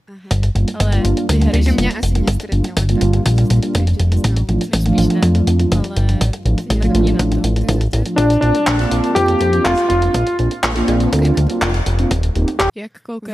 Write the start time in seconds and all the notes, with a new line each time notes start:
0.31 G1, kick, closed hi-hat
0.43 closed hi-hat
0.55 G1 G3 A#3 D4 F4, closed hi-hat
0.68 closed hi-hat
0.80 G1, kick, closed hi-hat
0.92 G3 A#3 D4 F4, closed hi-hat
1.04 G1, closed hi-hat
1.17 closed hi-hat
1.29 D2 G3 A#3 D4 F4, kick, closed hi-hat
1.42 closed hi-hat
1.54 D2, closed hi-hat
1.66 G3 A#3 D4 F4, closed hi-hat
1.78 F1, kick, closed hi-hat
1.91 closed hi-hat
2.03 F1, closed hi-hat
2.15 G3 A#3 D4 F4, closed hi-hat
2.27 G1, kick, closed hi-hat
2.40 closed hi-hat
2.52 G1 G3 A#3 D4 F4, closed hi-hat
2.64 closed hi-hat
2.77 G1, kick, closed hi-hat
2.89 G3 A#3 D4 F4, closed hi-hat
3.01 G1, closed hi-hat
3.13 closed hi-hat
3.26 A#1 G3 A#3 D4 F4, kick, closed hi-hat
3.38 closed hi-hat
3.50 A#1, closed hi-hat
3.63 G3 A#3 D4 F4, closed hi-hat
3.75 F1, kick, closed hi-hat
3.87 closed hi-hat
3.99 F1, closed hi-hat
4.12 G3 A#3 D4 F4, closed hi-hat
4.24 A1, kick, closed hi-hat
4.36 closed hi-hat
4.49 A1 F3 A3 D4 F4, closed hi-hat
4.61 closed hi-hat
4.73 A1, kick, closed hi-hat
4.86 F3 A3 D4 F4, closed hi-hat
4.98 A1, closed hi-hat
5.10 closed hi-hat
5.23 F2 F3 A3 D4 F4, kick, closed hi-hat
5.35 closed hi-hat
5.47 F2, closed hi-hat
5.59 F3 A3 D4 F4, closed hi-hat
5.72 G1, kick, closed hi-hat
5.84 closed hi-hat
5.96 G1, closed hi-hat
6.09 F3 A3 D4 F4, closed hi-hat
6.21 A1, kick, closed hi-hat
6.33 closed hi-hat
6.45 A1 F3 A3 D4 F4, closed hi-hat
6.58 closed hi-hat
6.70 A1, kick, closed hi-hat
6.82 F3 A3 D4 F4, closed hi-hat
6.95 A1, closed hi-hat
7.07 closed hi-hat
7.19 A1 F3 A3 D4 F4, kick, closed hi-hat
7.32 closed hi-hat
7.44 A1, closed hi-hat
7.56 F3 A3 D4 F4, closed hi-hat
7.68 A1, kick, closed hi-hat
7.81 closed hi-hat
7.93 A1, closed hi-hat
8.05 F3 A3 D4 F4, closed hi-hat
8.16 A#1 D4, kick, closed hi-hat
8.30 closed hi-hat
8.41 A#1 A#3 C4 D4 F4, closed hi-hat
8.55 closed hi-hat
8.67 A#1, kick, clap, closed hi-hat
8.79 A#3 C4 D4 F4, closed hi-hat
8.91 A#1, closed hi-hat
9.04 closed hi-hat
9.15 F2 A#3 C4 D4 F4 G4, kick, closed hi-hat
9.28 closed hi-hat
9.41 F2, closed hi-hat
9.53 A#3 C4 D4 F4, closed hi-hat
9.64 F1 F4, kick, clap, closed hi-hat
9.78 closed hi-hat
9.89 F1 F4, closed hi-hat
10.02 A#3 C4 D4 F4, closed hi-hat
10.14 A#1, kick, closed hi-hat
10.27 closed hi-hat
10.39 A#1 A#3 C4 D4 F4, closed hi-hat
10.51 closed hi-hat
10.64 A#1, kick, clap, closed hi-hat
10.76 A#3 C4 D4 F4, closed hi-hat
10.88 A#1, closed hi-hat
11.00 closed hi-hat
11.13 D2 A#3 C4 D4 F4, kick, closed hi-hat
11.25 closed hi-hat
11.37 D2, closed hi-hat
11.50 A#3 C4 D4 F4, closed hi-hat
11.62 F1, kick, clap, closed hi-hat
11.74 closed hi-hat
11.86 F1, closed hi-hat
11.99 A#3 C4 D4 F4, closed hi-hat
12.11 D#1, kick, closed hi-hat
12.23 closed hi-hat
12.36 D#1 A#3 C4 D#4 G4, closed hi-hat
12.48 closed hi-hat
12.59 D#1 G4, kick, clap, closed hi-hat